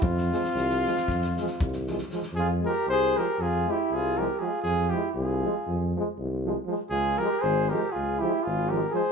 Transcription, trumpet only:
\new Staff \with { instrumentName = "Trumpet" } { \time 9/8 \key f \minor \tempo 4. = 79 f'2.~ f'8 r4 | aes'8 bes'8 c''8 bes'8 aes'8 g'8 aes'8 bes'8 aes'8 | aes'8 g'8 aes'4. r2 | aes'8 bes'8 c''8 bes'8 aes'8 g'8 aes'8 bes'8 c''8 | }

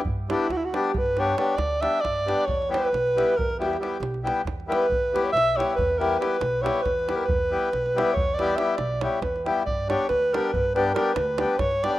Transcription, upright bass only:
\new Staff \with { instrumentName = "Upright bass" } { \clef bass \time 11/8 \tempo 4 = 138 g,4 d,4 g,4. d,4 g,4 | e,4 b,,4 e,4. b,,4 e,4 | e,4 b,,4 e,4. b,,4 e,4 | e,4 b,,4 e,4. b,,4 e,4 |
g,4 d,4 g,4. d,4 g,4 | }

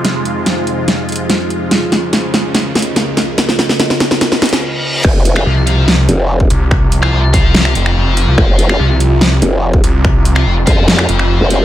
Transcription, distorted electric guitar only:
\new Staff \with { instrumentName = "Distorted electric guitar" } { \time 4/4 \key f \minor \tempo 4 = 144 r1 | r1 | r1 | r8. <f' c'' f''>8 r16 <f' c'' f''>8 r2 |
r8. <f' c'' f''>8 r16 <f' c'' f''>2~ <f' c'' f''>8~ | <f' c'' f''>8. <f' c'' f''>8 r2 r8. | r8. <f' c'' f''>8 r16 <f' c'' f''>2~ <f' c'' f''>8 | }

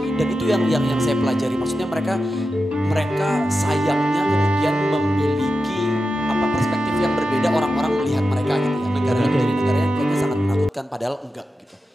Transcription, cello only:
\new Staff \with { instrumentName = "Cello" } { \clef bass \time 7/4 \key g \mixolydian \tempo 4 = 157 d,4 a,4 d,4 a,8 r8 d,4 a,4 a,8 g,8 | g,4 d4 g,4 d8 r8 g,4 d4 g,4 | d,4 a,4 d,4 a,8 r8 d,4 a,4 d,4 | g,4 d4 g,4 d8 r8 g,4 d4 g,4 | }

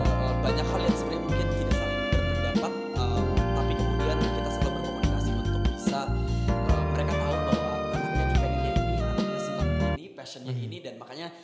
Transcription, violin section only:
\new Staff \with { instrumentName = "Violin section" } { \time 4/4 \key ees \major \tempo 4 = 72 <d'' d'''>2 <f'' f'''>2 | <g'' g'''>2. <f'' f'''>4 | <ees'' ees'''>2~ <ees'' ees'''>8 <f'' f'''>4. | }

